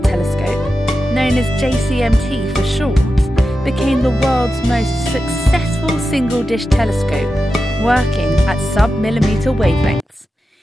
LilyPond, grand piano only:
<<
  \new Staff \with { instrumentName = "Grand piano" } { \time 4/4 \key g \mixolydian \tempo 4 = 72 <d' g' b' d''>8 <d' g' b' d''>2 r4. | <e' g' c'' d''>8 <e g' c'' d''>2 r4. | <d' g' b' d''>8 <d' g' b' d''>2 r4. | }
  \new Staff \with { instrumentName = "Grand piano" } { \clef bass \time 4/4 \key g \mixolydian <g, d>4. r2 r8 | g,4. r2 r8 | <g, d>4. r2 r8 | }
>>